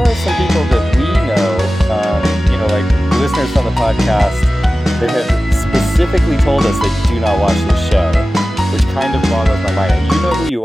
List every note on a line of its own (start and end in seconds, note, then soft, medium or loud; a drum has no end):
0.00 0.10 E4 medium
0.00 0.29 A#5 loud
0.05 0.33 E2 medium
0.05 0.38 E3 medium
0.05 1.63 E3 medium
0.05 0.38 G#3 medium
0.05 1.58 G#3 loud
0.05 0.37 B3 medium
0.05 0.36 E4 medium
0.05 1.58 E4 medium
0.05 1.58 B4 medium
0.05 kick loud
0.05 crash loud
0.28 0.70 B3 medium
0.28 0.73 G#5 loud
0.28 ride medium
0.37 0.48 D#2 loud
0.37 0.70 G#3 soft
0.37 0.71 B3 soft
0.37 0.71 E4 medium
0.49 0.67 E2 medium
0.49 1.14 B4 medium
0.49 snare loud
0.49 ride medium
0.71 0.90 E2 medium
0.71 1.15 E3 medium
0.71 1.15 G#3 medium
0.71 1.35 B3 medium
0.71 1.15 B3 medium
0.71 1.15 E4 medium
0.71 1.17 D#5 loud
0.71 kick medium
0.71 snare soft
0.71 ride medium
0.93 1.11 E2 loud
0.93 1.63 E4 medium
0.93 kick medium
0.93 ride medium
1.15 1.52 G#2 medium
1.15 1.36 E3 medium
1.15 1.37 G#3 medium
1.15 1.38 B3 medium
1.15 1.38 E4 medium
1.15 1.63 B4 medium
1.15 1.56 E5 loud
1.15 kick medium
1.15 ride soft
1.36 1.59 E3 medium
1.36 1.59 G#3 medium
1.36 1.63 B3 medium
1.36 1.60 B3 medium
1.36 1.60 E4 medium
1.36 snare loud
1.36 ride medium
1.57 1.95 F#2 medium
1.57 2.14 F#2 medium
1.57 2.14 C#3 medium
1.57 5.26 F#3 medium
1.57 1.79 F#3 medium
1.57 2.17 F#3 medium
1.57 2.14 A#3 medium
1.57 3.53 C#4 medium
1.57 2.13 C#4 medium
1.57 3.53 A#4 loud
1.57 1.79 C#5 medium
1.57 open hi-hat medium
1.57 ride medium
1.80 3.55 F#3 medium
1.80 2.22 C#5 loud
1.80 kick loud
1.80 hi-hat pedal medium
1.80 ride medium
2.02 2.46 C#4 medium
2.02 ride medium
2.13 2.22 D#2 loud
2.13 2.47 A#3 medium
2.13 2.47 C#4 medium
2.17 2.47 F#3 soft
2.23 2.46 E2 loud
2.23 2.89 A#4 medium
2.23 3.14 C#5 medium
2.23 snare loud
2.23 ride medium
2.46 2.65 F#2 medium
2.46 2.89 C#3 medium
2.46 2.91 F#3 medium
2.46 2.90 A#3 medium
2.46 3.10 C#4 medium
2.46 2.91 C#4 medium
2.46 kick medium
2.46 ride medium
2.66 2.86 F#2 loud
2.66 3.32 F#4 medium
2.66 ride medium
2.90 3.32 D#2 medium
2.90 3.11 C#3 medium
2.90 3.11 F#3 medium
2.90 3.12 A#3 medium
2.90 3.12 C#4 medium
2.90 3.60 A#4 medium
2.90 kick loud
2.90 ride medium
3.11 3.44 C#3 medium
3.11 3.45 F#3 medium
3.11 3.44 A#3 medium
3.11 3.60 C#4 medium
3.11 3.44 C#4 medium
3.11 3.34 C#6 loud
3.11 snare loud
3.11 ride medium
3.32 3.51 A#1 medium
3.32 3.60 F#4 medium
3.32 3.78 B5 loud
3.32 open hi-hat medium
3.32 ride medium
3.45 3.55 F#3 soft
3.45 3.56 A#3 soft
3.45 3.56 C#4 medium
3.55 3.83 B1 loud
3.55 5.29 B2 medium
3.55 3.88 B2 medium
3.55 5.29 D#3 medium
3.55 3.87 F#3 medium
3.55 3.86 B3 medium
3.55 3.86 D#4 medium
3.55 5.29 B4 loud
3.55 kick loud
3.55 hi-hat pedal medium
3.55 ride medium
3.77 4.20 B3 medium
3.77 4.22 A#5 loud
3.77 ride medium
3.86 3.96 A#1 medium
3.86 4.19 F#3 soft
3.86 4.20 B3 soft
3.86 4.20 D#4 medium
3.98 4.17 B1 medium
3.98 4.63 B4 medium
3.98 snare loud
3.98 ride medium
4.19 4.39 B1 medium
4.19 4.62 B2 medium
4.19 4.63 F#3 medium
4.19 4.84 B3 medium
4.19 4.64 B3 medium
4.19 4.61 E5 loud
4.19 kick medium
4.19 snare soft
4.19 ride medium
4.43 4.61 B1 loud
4.43 5.05 D#4 medium
4.43 kick medium
4.43 ride medium
4.63 5.01 D#2 medium
4.63 4.84 B2 medium
4.63 4.85 F#3 medium
4.63 4.86 B3 medium
4.63 4.86 D#4 medium
4.63 5.34 B4 medium
4.63 5.09 F#5 loud
4.63 kick loud
4.63 ride soft
4.85 5.19 B2 medium
4.85 5.19 F#3 medium
4.85 5.34 B3 medium
4.85 5.18 B3 medium
4.85 5.18 D#4 medium
4.85 snare loud
4.85 ride medium
5.07 5.34 D#4 medium
5.07 5.29 D#5 medium
5.07 open hi-hat medium
5.07 ride medium
5.19 5.29 F#3 soft
5.19 5.29 B3 medium
5.19 5.30 D#4 soft
5.29 5.57 A1 loud
5.29 5.62 A2 medium
5.29 7.05 A2 medium
5.29 5.62 E3 medium
5.29 7.02 A3 medium
5.29 5.62 A3 medium
5.29 5.62 C#4 medium
5.29 8.54 E4 medium
5.29 5.62 E4 medium
5.29 7.03 C#5 medium
5.29 5.70 E5 loud
5.29 kick loud
5.29 hi-hat pedal medium
5.29 ride medium
5.51 5.94 C#4 medium
5.51 kick loud
5.51 ride medium
5.62 5.71 F#1 medium
5.62 5.94 A3 soft
5.62 5.96 C#4 medium
5.62 5.96 E4 medium
5.73 5.92 G#1 medium
5.73 6.38 A4 medium
5.73 6.57 E5 medium
5.73 snare loud
5.73 ride medium
5.95 6.14 A1 medium
5.95 6.38 E3 medium
5.95 6.38 A3 medium
5.95 6.60 C#4 medium
5.95 6.38 C#4 medium
5.95 6.39 E4 medium
5.95 kick loud
5.95 ride medium
6.17 6.36 A1 loud
6.17 6.82 E4 medium
6.17 kick medium
6.17 ride medium
6.38 6.76 F#1 medium
6.38 6.61 E3 medium
6.38 6.61 A3 medium
6.38 6.61 C#4 medium
6.38 6.61 E4 medium
6.38 7.09 A4 medium
6.38 kick medium
6.38 ride soft
6.58 6.94 E3 medium
6.58 7.09 C#4 medium
6.58 6.82 C#6 loud
6.58 snare loud
6.58 ride medium
6.63 6.95 A3 medium
6.63 6.94 C#4 medium
6.63 6.93 E4 medium
6.81 7.01 F#1 medium
6.81 7.09 E4 medium
6.81 7.23 B5 loud
6.81 open hi-hat medium
6.81 ride medium
6.94 7.05 A3 soft
6.94 7.06 C#4 medium
6.94 7.05 E4 medium
7.03 7.33 E2 medium
7.03 8.62 E3 medium
7.03 7.38 E3 medium
7.03 8.56 G#3 loud
7.03 7.38 G#3 medium
7.03 7.38 B3 medium
7.03 7.38 E4 medium
7.03 8.56 B4 loud
7.03 kick loud
7.03 hi-hat pedal medium
7.03 ride medium
7.26 7.69 B3 medium
7.26 7.71 G#5 medium
7.26 ride medium
7.37 7.47 D#2 loud
7.37 7.71 G#3 soft
7.37 7.71 B3 medium
7.37 7.71 E4 medium
7.48 7.67 E2 loud
7.48 8.14 G#4 medium
7.48 snare loud
7.48 ride medium
7.69 7.89 E2 medium
7.69 8.14 E3 medium
7.69 8.14 G#3 medium
7.69 8.35 B3 medium
7.69 8.15 B3 medium
7.69 8.15 D#5 medium
7.69 kick medium
7.69 snare soft
7.69 ride medium
7.74 8.16 E4 medium
7.91 8.11 E2 loud
7.91 8.62 E4 medium
7.91 kick loud
7.91 ride medium
8.13 8.35 E3 medium
8.13 8.36 G#3 medium
8.13 8.36 B3 medium
8.13 8.36 E4 medium
8.13 8.63 G#4 medium
8.13 8.20 E5 medium
8.13 kick loud
8.13 ride medium
8.35 8.57 E3 medium
8.35 8.58 G#3 medium
8.35 8.62 B3 medium
8.35 8.58 B3 medium
8.35 8.59 E4 medium
8.35 8.57 B5 loud
8.35 snare loud
8.35 ride medium
8.57 9.13 F#2 medium
8.57 8.95 F#2 loud
8.57 9.13 C#3 medium
8.57 9.14 F#3 medium
8.57 10.49 F#3 medium
8.57 8.80 F#3 medium
8.57 9.13 A#3 medium
8.57 10.49 C#4 medium
8.57 9.12 C#4 medium
8.57 10.49 A#4 loud
8.57 9.03 A#5 loud
8.57 open hi-hat medium
8.57 ride medium
8.78 10.49 F#3 medium
8.78 kick loud
8.78 hi-hat pedal medium
8.78 ride medium
9.01 9.45 C#4 medium
9.01 9.42 G#5 loud
9.01 ride medium
9.13 9.22 D#2 medium
9.13 9.45 F#3 soft
9.13 9.46 A#3 soft
9.13 9.46 C#4 medium
9.23 9.46 E2 loud
9.23 9.35 G#4 medium
9.23 snare loud
9.23 ride medium
9.35 9.88 A#4 medium
9.46 9.64 F#2 medium
9.46 9.87 C#3 medium
9.46 9.89 F#3 medium
9.46 9.89 A#3 medium
9.46 10.10 C#4 medium
9.46 9.89 C#4 medium
9.46 9.86 E5 loud
9.46 kick medium
9.46 ride medium
9.67 9.86 F#2 loud
9.67 10.32 F#4 medium
9.67 ride medium
9.89 10.32 D#2 medium
9.89 10.09 C#3 medium
9.89 10.10 F#3 medium
9.89 10.10 A#3 medium
9.89 10.11 C#4 medium
9.89 10.49 A#4 medium
9.89 10.12 F#5 medium
9.89 kick medium
9.89 ride medium
10.10 10.43 C#3 medium
10.10 10.44 F#3 medium
10.10 10.44 A#3 medium
10.10 10.49 C#4 medium
10.10 10.43 C#4 medium
10.10 10.33 C#6 loud
10.10 snare loud
10.10 ride medium
10.31 10.49 A#1 medium
10.31 10.49 F#4 medium
10.31 10.49 A#5 loud
10.31 open hi-hat medium
10.31 ride medium
10.44 10.49 A#3 soft
10.44 10.49 C#4 medium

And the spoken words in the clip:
are some people that we know, um, you know, like listeners from the podcast that have specifically told us they do not watch this show which kind of boggles my mind. And you know who you